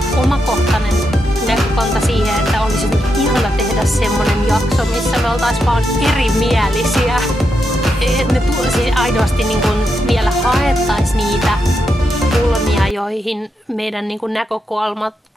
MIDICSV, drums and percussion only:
0, 0, Header, 1, 2, 480
1, 0, Start_track
1, 0, Key_signature, 0, "minor"
1, 0, Tempo, 447761
1, 1215, Time_signature, 4, 2, 24, 8
1, 13834, End_track
2, 0, Start_track
2, 0, Title_t, "Drums"
2, 15, Note_on_c, 9, 46, 103
2, 123, Note_off_c, 9, 46, 0
2, 136, Note_on_c, 9, 42, 66
2, 243, Note_off_c, 9, 42, 0
2, 254, Note_on_c, 9, 36, 118
2, 256, Note_on_c, 9, 42, 66
2, 361, Note_off_c, 9, 36, 0
2, 363, Note_off_c, 9, 42, 0
2, 495, Note_on_c, 9, 46, 104
2, 602, Note_off_c, 9, 46, 0
2, 615, Note_on_c, 9, 42, 68
2, 723, Note_off_c, 9, 42, 0
2, 735, Note_on_c, 9, 36, 118
2, 735, Note_on_c, 9, 39, 113
2, 735, Note_on_c, 9, 42, 67
2, 842, Note_off_c, 9, 36, 0
2, 842, Note_off_c, 9, 39, 0
2, 842, Note_off_c, 9, 42, 0
2, 975, Note_on_c, 9, 46, 106
2, 1082, Note_off_c, 9, 46, 0
2, 1095, Note_on_c, 9, 42, 69
2, 1202, Note_off_c, 9, 42, 0
2, 1214, Note_on_c, 9, 36, 118
2, 1215, Note_on_c, 9, 42, 68
2, 1322, Note_off_c, 9, 36, 0
2, 1322, Note_off_c, 9, 42, 0
2, 1455, Note_on_c, 9, 46, 100
2, 1562, Note_off_c, 9, 46, 0
2, 1575, Note_on_c, 9, 42, 66
2, 1682, Note_off_c, 9, 42, 0
2, 1695, Note_on_c, 9, 36, 116
2, 1695, Note_on_c, 9, 39, 118
2, 1695, Note_on_c, 9, 42, 69
2, 1802, Note_off_c, 9, 36, 0
2, 1802, Note_off_c, 9, 39, 0
2, 1802, Note_off_c, 9, 42, 0
2, 1935, Note_on_c, 9, 46, 96
2, 2042, Note_off_c, 9, 46, 0
2, 2055, Note_on_c, 9, 42, 65
2, 2163, Note_off_c, 9, 42, 0
2, 2174, Note_on_c, 9, 36, 117
2, 2175, Note_on_c, 9, 39, 36
2, 2175, Note_on_c, 9, 42, 68
2, 2282, Note_off_c, 9, 36, 0
2, 2282, Note_off_c, 9, 39, 0
2, 2282, Note_off_c, 9, 42, 0
2, 2415, Note_on_c, 9, 46, 102
2, 2522, Note_off_c, 9, 46, 0
2, 2535, Note_on_c, 9, 42, 69
2, 2642, Note_off_c, 9, 42, 0
2, 2654, Note_on_c, 9, 36, 114
2, 2654, Note_on_c, 9, 39, 115
2, 2654, Note_on_c, 9, 42, 66
2, 2761, Note_off_c, 9, 39, 0
2, 2761, Note_off_c, 9, 42, 0
2, 2762, Note_off_c, 9, 36, 0
2, 2894, Note_on_c, 9, 46, 101
2, 3001, Note_off_c, 9, 46, 0
2, 3014, Note_on_c, 9, 42, 70
2, 3122, Note_off_c, 9, 42, 0
2, 3134, Note_on_c, 9, 36, 121
2, 3135, Note_on_c, 9, 42, 72
2, 3242, Note_off_c, 9, 36, 0
2, 3242, Note_off_c, 9, 42, 0
2, 3255, Note_on_c, 9, 39, 39
2, 3362, Note_off_c, 9, 39, 0
2, 3375, Note_on_c, 9, 46, 104
2, 3482, Note_off_c, 9, 46, 0
2, 3495, Note_on_c, 9, 42, 65
2, 3602, Note_off_c, 9, 42, 0
2, 3614, Note_on_c, 9, 36, 118
2, 3615, Note_on_c, 9, 39, 122
2, 3615, Note_on_c, 9, 42, 70
2, 3721, Note_off_c, 9, 36, 0
2, 3722, Note_off_c, 9, 39, 0
2, 3722, Note_off_c, 9, 42, 0
2, 3856, Note_on_c, 9, 46, 102
2, 3963, Note_off_c, 9, 46, 0
2, 3975, Note_on_c, 9, 42, 69
2, 4083, Note_off_c, 9, 42, 0
2, 4094, Note_on_c, 9, 36, 114
2, 4096, Note_on_c, 9, 42, 70
2, 4202, Note_off_c, 9, 36, 0
2, 4203, Note_off_c, 9, 42, 0
2, 4335, Note_on_c, 9, 46, 104
2, 4442, Note_off_c, 9, 46, 0
2, 4455, Note_on_c, 9, 42, 73
2, 4562, Note_off_c, 9, 42, 0
2, 4575, Note_on_c, 9, 36, 119
2, 4575, Note_on_c, 9, 39, 121
2, 4575, Note_on_c, 9, 42, 69
2, 4682, Note_off_c, 9, 36, 0
2, 4682, Note_off_c, 9, 39, 0
2, 4682, Note_off_c, 9, 42, 0
2, 4815, Note_on_c, 9, 46, 104
2, 4923, Note_off_c, 9, 46, 0
2, 4936, Note_on_c, 9, 42, 70
2, 5043, Note_off_c, 9, 42, 0
2, 5054, Note_on_c, 9, 36, 122
2, 5055, Note_on_c, 9, 42, 71
2, 5055, Note_on_c, 9, 49, 78
2, 5162, Note_off_c, 9, 36, 0
2, 5163, Note_off_c, 9, 42, 0
2, 5163, Note_off_c, 9, 49, 0
2, 5296, Note_on_c, 9, 46, 104
2, 5403, Note_off_c, 9, 46, 0
2, 5416, Note_on_c, 9, 42, 68
2, 5523, Note_off_c, 9, 42, 0
2, 5534, Note_on_c, 9, 36, 119
2, 5536, Note_on_c, 9, 39, 126
2, 5536, Note_on_c, 9, 42, 70
2, 5642, Note_off_c, 9, 36, 0
2, 5643, Note_off_c, 9, 39, 0
2, 5643, Note_off_c, 9, 42, 0
2, 5775, Note_on_c, 9, 46, 104
2, 5882, Note_off_c, 9, 46, 0
2, 5896, Note_on_c, 9, 42, 69
2, 6003, Note_off_c, 9, 42, 0
2, 6014, Note_on_c, 9, 36, 123
2, 6016, Note_on_c, 9, 39, 38
2, 6016, Note_on_c, 9, 42, 69
2, 6122, Note_off_c, 9, 36, 0
2, 6123, Note_off_c, 9, 39, 0
2, 6123, Note_off_c, 9, 42, 0
2, 6255, Note_on_c, 9, 46, 109
2, 6363, Note_off_c, 9, 46, 0
2, 6376, Note_on_c, 9, 42, 71
2, 6483, Note_off_c, 9, 42, 0
2, 6495, Note_on_c, 9, 36, 122
2, 6496, Note_on_c, 9, 39, 122
2, 6496, Note_on_c, 9, 42, 72
2, 6602, Note_off_c, 9, 36, 0
2, 6603, Note_off_c, 9, 39, 0
2, 6603, Note_off_c, 9, 42, 0
2, 6736, Note_on_c, 9, 46, 113
2, 6843, Note_off_c, 9, 46, 0
2, 6856, Note_on_c, 9, 42, 69
2, 6963, Note_off_c, 9, 42, 0
2, 6975, Note_on_c, 9, 36, 127
2, 6975, Note_on_c, 9, 42, 70
2, 7082, Note_off_c, 9, 36, 0
2, 7083, Note_off_c, 9, 42, 0
2, 7096, Note_on_c, 9, 39, 40
2, 7203, Note_off_c, 9, 39, 0
2, 7216, Note_on_c, 9, 46, 112
2, 7323, Note_off_c, 9, 46, 0
2, 7336, Note_on_c, 9, 42, 66
2, 7443, Note_off_c, 9, 42, 0
2, 7455, Note_on_c, 9, 36, 124
2, 7456, Note_on_c, 9, 39, 127
2, 7456, Note_on_c, 9, 42, 69
2, 7562, Note_off_c, 9, 36, 0
2, 7563, Note_off_c, 9, 39, 0
2, 7563, Note_off_c, 9, 42, 0
2, 7696, Note_on_c, 9, 46, 112
2, 7803, Note_off_c, 9, 46, 0
2, 7816, Note_on_c, 9, 42, 66
2, 7924, Note_off_c, 9, 42, 0
2, 7935, Note_on_c, 9, 36, 125
2, 7936, Note_on_c, 9, 42, 70
2, 8042, Note_off_c, 9, 36, 0
2, 8044, Note_off_c, 9, 42, 0
2, 8175, Note_on_c, 9, 46, 113
2, 8282, Note_off_c, 9, 46, 0
2, 8296, Note_on_c, 9, 42, 70
2, 8403, Note_off_c, 9, 42, 0
2, 8415, Note_on_c, 9, 36, 127
2, 8416, Note_on_c, 9, 39, 123
2, 8416, Note_on_c, 9, 42, 66
2, 8522, Note_off_c, 9, 36, 0
2, 8523, Note_off_c, 9, 39, 0
2, 8523, Note_off_c, 9, 42, 0
2, 8655, Note_on_c, 9, 46, 112
2, 8763, Note_off_c, 9, 46, 0
2, 8775, Note_on_c, 9, 42, 68
2, 8882, Note_off_c, 9, 42, 0
2, 8895, Note_on_c, 9, 36, 127
2, 8895, Note_on_c, 9, 42, 67
2, 9002, Note_off_c, 9, 36, 0
2, 9002, Note_off_c, 9, 42, 0
2, 9135, Note_on_c, 9, 46, 116
2, 9243, Note_off_c, 9, 46, 0
2, 9256, Note_on_c, 9, 42, 62
2, 9363, Note_off_c, 9, 42, 0
2, 9375, Note_on_c, 9, 36, 127
2, 9375, Note_on_c, 9, 39, 119
2, 9375, Note_on_c, 9, 42, 63
2, 9482, Note_off_c, 9, 36, 0
2, 9482, Note_off_c, 9, 39, 0
2, 9482, Note_off_c, 9, 42, 0
2, 9616, Note_on_c, 9, 46, 109
2, 9723, Note_off_c, 9, 46, 0
2, 9736, Note_on_c, 9, 42, 62
2, 9843, Note_off_c, 9, 42, 0
2, 9855, Note_on_c, 9, 36, 127
2, 9856, Note_on_c, 9, 39, 40
2, 9856, Note_on_c, 9, 42, 67
2, 9962, Note_off_c, 9, 36, 0
2, 9963, Note_off_c, 9, 39, 0
2, 9963, Note_off_c, 9, 42, 0
2, 10096, Note_on_c, 9, 46, 113
2, 10203, Note_off_c, 9, 46, 0
2, 10215, Note_on_c, 9, 42, 67
2, 10323, Note_off_c, 9, 42, 0
2, 10335, Note_on_c, 9, 36, 127
2, 10336, Note_on_c, 9, 39, 119
2, 10336, Note_on_c, 9, 42, 65
2, 10442, Note_off_c, 9, 36, 0
2, 10443, Note_off_c, 9, 39, 0
2, 10443, Note_off_c, 9, 42, 0
2, 10575, Note_on_c, 9, 46, 115
2, 10682, Note_off_c, 9, 46, 0
2, 10695, Note_on_c, 9, 42, 67
2, 10802, Note_off_c, 9, 42, 0
2, 10815, Note_on_c, 9, 36, 127
2, 10815, Note_on_c, 9, 42, 66
2, 10922, Note_off_c, 9, 36, 0
2, 10923, Note_off_c, 9, 42, 0
2, 10936, Note_on_c, 9, 39, 36
2, 11043, Note_off_c, 9, 39, 0
2, 11056, Note_on_c, 9, 46, 109
2, 11163, Note_off_c, 9, 46, 0
2, 11175, Note_on_c, 9, 42, 59
2, 11283, Note_off_c, 9, 42, 0
2, 11294, Note_on_c, 9, 36, 127
2, 11296, Note_on_c, 9, 39, 121
2, 11296, Note_on_c, 9, 42, 66
2, 11402, Note_off_c, 9, 36, 0
2, 11403, Note_off_c, 9, 39, 0
2, 11403, Note_off_c, 9, 42, 0
2, 11535, Note_on_c, 9, 46, 113
2, 11642, Note_off_c, 9, 46, 0
2, 11655, Note_on_c, 9, 42, 62
2, 11763, Note_off_c, 9, 42, 0
2, 11775, Note_on_c, 9, 36, 125
2, 11775, Note_on_c, 9, 42, 61
2, 11882, Note_off_c, 9, 36, 0
2, 11882, Note_off_c, 9, 42, 0
2, 12015, Note_on_c, 9, 46, 109
2, 12122, Note_off_c, 9, 46, 0
2, 12135, Note_on_c, 9, 42, 65
2, 12242, Note_off_c, 9, 42, 0
2, 12254, Note_on_c, 9, 36, 126
2, 12255, Note_on_c, 9, 39, 119
2, 12255, Note_on_c, 9, 42, 65
2, 12362, Note_off_c, 9, 36, 0
2, 12362, Note_off_c, 9, 39, 0
2, 12362, Note_off_c, 9, 42, 0
2, 12495, Note_on_c, 9, 46, 114
2, 12602, Note_off_c, 9, 46, 0
2, 12616, Note_on_c, 9, 42, 64
2, 12723, Note_off_c, 9, 42, 0
2, 12734, Note_on_c, 9, 36, 127
2, 12736, Note_on_c, 9, 42, 66
2, 12842, Note_off_c, 9, 36, 0
2, 12843, Note_off_c, 9, 42, 0
2, 12975, Note_on_c, 9, 46, 106
2, 12975, Note_on_c, 9, 51, 76
2, 13083, Note_off_c, 9, 46, 0
2, 13083, Note_off_c, 9, 51, 0
2, 13096, Note_on_c, 9, 42, 60
2, 13203, Note_off_c, 9, 42, 0
2, 13214, Note_on_c, 9, 36, 120
2, 13216, Note_on_c, 9, 39, 114
2, 13216, Note_on_c, 9, 42, 65
2, 13322, Note_off_c, 9, 36, 0
2, 13323, Note_off_c, 9, 39, 0
2, 13323, Note_off_c, 9, 42, 0
2, 13455, Note_on_c, 9, 46, 105
2, 13455, Note_on_c, 9, 51, 78
2, 13562, Note_off_c, 9, 46, 0
2, 13562, Note_off_c, 9, 51, 0
2, 13575, Note_on_c, 9, 42, 65
2, 13682, Note_off_c, 9, 42, 0
2, 13694, Note_on_c, 9, 36, 122
2, 13696, Note_on_c, 9, 39, 36
2, 13696, Note_on_c, 9, 42, 65
2, 13802, Note_off_c, 9, 36, 0
2, 13803, Note_off_c, 9, 39, 0
2, 13803, Note_off_c, 9, 42, 0
2, 13834, End_track
0, 0, End_of_file